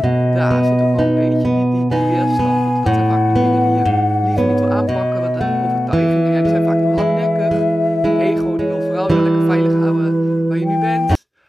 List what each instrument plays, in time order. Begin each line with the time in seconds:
0.03 nylon-string guitar B2, flute D#5
0.51 nylon-string guitar B3
0.98 nylon-string guitar B3 D#4
1.45 nylon-string guitar B3
1.91 nylon-string guitar B3 D#4, flute G#5
2.39 nylon-string guitar B3
2.86 nylon-string guitar A2, flute F#5
3.36 nylon-string guitar B3
3.85 nylon-string guitar G#2
4.37 nylon-string guitar B3, flute C#5
4.88 nylon-string guitar B2, flute D#5
5.40 nylon-string guitar A3, flute F#5
5.92 nylon-string guitar E3, flute E5
6.45 nylon-string guitar G#3
6.98 nylon-string guitar G#3 E4
7.51 nylon-string guitar G#3
8.04 nylon-string guitar G#3 E4
8.59 nylon-string guitar G#3, flute C#5
9.10 nylon-string guitar E3 G3 E4, flute B4
10.65 flute G5
11.09 nylon-string guitar F#2 A3 D#4